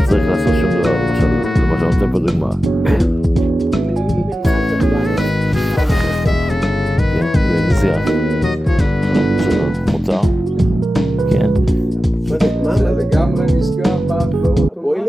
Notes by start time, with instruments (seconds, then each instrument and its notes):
0.06 tenor saxophone A#2, muted trumpet G4
0.11 fretless electric bass D#2, tenor saxophone C#3, muted trumpet G#4, kick, closed hi-hat, maracas
0.34 maracas
0.46 tine electric piano A#3 F#4 G#4 A#4 F5, kick, closed hi-hat, maracas
0.71 muted fretless electric bass stroke, closed hi-hat, high conga, maracas
0.83 fretless electric bass A#1, tenor saxophone A#2, muted trumpet F#4, cross-stick, closed hi-hat, high conga, maracas
1.07 maracas
1.19 kick, closed hi-hat, high conga, low conga, maracas
1.43 tenor saxophone A2, muted trumpet F#4, maracas
1.55 fretless electric bass B1, kick, closed hi-hat, maracas
1.79 high conga, maracas
1.92 kick, closed hi-hat, low conga, maracas
2.15 maracas
2.28 fretless electric bass F#1, cross-stick, closed hi-hat, maracas
2.52 maracas
2.63 tine electric piano B3 D4 F#4 G#4 C#5, closed hi-hat, high conga, low conga, maracas
2.88 kick, maracas
3.00 fretless electric bass E2, kick, closed hi-hat, maracas
3.24 kick, maracas
3.35 tine electric piano B3 D4 F#4 G#4 C#5, kick, closed hi-hat, maracas
3.60 closed hi-hat, high conga, maracas
3.72 fretless electric bass G#1, tine electric piano B4 E5, cross-stick, closed hi-hat, high conga, maracas
3.96 tine electric piano D5 G#5, maracas
4.09 closed hi-hat, high conga, low conga, maracas
4.32 tine electric piano C#5 F#5, muted fretless electric bass stroke, maracas
4.45 fretless electric bass A1, tenor saxophone E3, muted trumpet C#5, kick, closed hi-hat, maracas
4.69 high conga, maracas
4.79 tenor saxophone B2, tine electric piano B3 D#4 E4 G#4 C#5, muted trumpet G#4, kick, closed hi-hat, low conga, maracas
5.04 tenor saxophone C#3, muted trumpet A4, maracas
5.17 fretless electric bass G#1, tenor saxophone D#3, muted trumpet B4, cross-stick, closed hi-hat, maracas
5.41 maracas
5.53 tenor saxophone B2, muted trumpet G#4, closed hi-hat, high conga, low conga, maracas
5.77 tenor saxophone D#3, muted trumpet B4, kick, maracas
5.89 fretless electric bass E1, tenor saxophone G#3, muted trumpet D#5, kick, closed hi-hat, maracas
6.13 maracas
6.26 tenor saxophone G#3, muted trumpet E5, kick, closed hi-hat, maracas
6.49 tenor saxophone C#3, muted trumpet A4, closed hi-hat, high conga, maracas
6.62 fretless electric bass G1, cross-stick, closed hi-hat, high conga, maracas
6.86 maracas
6.98 tenor saxophone D#3, muted trumpet B4, kick, closed hi-hat, high conga, low conga, maracas
7.21 tenor saxophone E3, muted trumpet C#5, muted fretless electric bass stroke, maracas
7.34 fretless electric bass G#1, tenor saxophone D#3, muted trumpet B4, kick, closed hi-hat, maracas
7.57 closed hi-hat, high conga, maracas
7.70 tenor saxophone C#3, muted trumpet A#4, kick, closed hi-hat, low conga, maracas
7.93 tenor saxophone D#3, muted trumpet B4, maracas
8.05 fretless electric bass D#2, tine electric piano B3 D#4 F#4 G#4 A#4, cross-stick, closed hi-hat, maracas
8.30 maracas
8.42 tenor saxophone F#3, muted trumpet D#5, closed hi-hat, high conga, low conga, maracas
8.66 tenor saxophone F3, muted trumpet C#5, kick, maracas
8.78 fretless electric bass G1, tenor saxophone D3, muted trumpet B4, kick, snare, closed hi-hat, maracas
9.02 snare, maracas
9.13 tine electric piano B3 D4 E4 F4 A4, snare, closed hi-hat, maracas
9.38 snare, closed hi-hat, high conga, maracas
9.50 fretless electric bass F1, snare, closed hi-hat, high conga, maracas
9.74 closed hi-hat, maracas
9.87 snare, closed hi-hat, high conga, low conga, maracas
10.10 muted fretless electric bass stroke, snare, maracas
10.23 fretless electric bass F#1, tine electric piano F4, kick, closed hi-hat, maracas
10.46 tine electric piano F#4, maracas
10.58 tine electric piano A#2 F3 G#3, kick, closed hi-hat, low conga, maracas
10.82 tine electric piano A#4, muted fretless electric bass stroke, maracas
10.95 fretless electric bass C#2, snare, closed hi-hat, maracas
11.19 tine electric piano B4, maracas
11.31 closed hi-hat, high conga, low conga, maracas
11.56 tine electric piano F#4, kick, maracas
11.67 fretless electric bass A#1, kick, closed hi-hat, maracas
11.91 maracas
12.04 kick, closed hi-hat, maracas
12.27 closed hi-hat, high conga, maracas
12.40 fretless electric bass A#1, tine electric piano D#5, snare, closed hi-hat, high conga, maracas
12.64 maracas
12.76 kick, closed hi-hat, high conga, low conga, maracas
12.88 tine electric piano C#5
13.00 maracas
13.12 fretless electric bass B1, tine electric piano D3 A3 C#4, kick, closed hi-hat, maracas
13.36 tine electric piano B4, maracas
13.48 kick, closed hi-hat, low conga, maracas
13.61 tine electric piano A4
13.72 muted fretless electric bass stroke, maracas
13.84 fretless electric bass F#1, tine electric piano B4, snare, closed hi-hat, maracas
14.08 maracas
14.20 closed hi-hat, high conga, low conga, maracas
14.34 tine electric piano G#4
14.44 kick, maracas
14.56 fretless electric bass E2, tine electric piano D3 F#3 G#3 C#4, kick, closed hi-hat, maracas